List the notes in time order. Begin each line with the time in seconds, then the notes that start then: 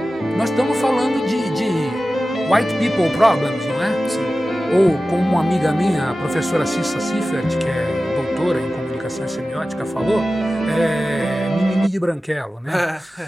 Already playing: E2 C4 E4 G4 C5
0.00 E3 G4
0.19 A2 E3 C4 D4 A4
0.39 A3 C4
0.57 B3 A4
0.76 C4 B4
0.95 B3 C4
1.16 A3 A4
1.36 E3 C4
1.55 A3 C4
1.75 B3 A4
1.94 C4 B4
2.13 B3 C4 C5
2.33 A3 A4 E5
2.52 A2 E3 D4 D5
2.71 A3 C4
2.90 B3 A4
3.09 C4 B4
3.29 B3 C4
3.48 A3 A4
3.68 E3 E4 C5
3.88 A3 C4
4.07 B3 A4
4.27 C4 B4
4.47 B3 C4 F4
4.67 A3 A4
4.86 F2 C3 G#3 C4 D4 G4 C5
5.06 F3 C4
5.26 G#3 C4
5.46 C4 C5
5.67 G#3 C4 D4
5.88 F3 G#4
6.08 C3 C4 F4
6.30 F3 C4
6.52 G#3 D4 G#4
6.74 C4 C5
6.96 G#3 C4
7.20 F3 G#4
7.42 E2 C3 E4 G4 C5
7.66 E3 C4
7.89 G3 G4
8.10 C4 C5
8.31 G3 C4
8.52 E3 G4
8.73 C3
8.94 E3 C4
9.15 G3 G4
9.37 C4 C5
9.57 G3 C4
9.79 E3 G4
9.99 C2 G3 A3 E4 B4 E5
10.20 G4
10.40 G4 D5 E5
10.60 E4 B4
10.80 E5
11.01 B4
11.20 G3 E4 D5
11.41 B4
11.60 C5
11.81 E4 B4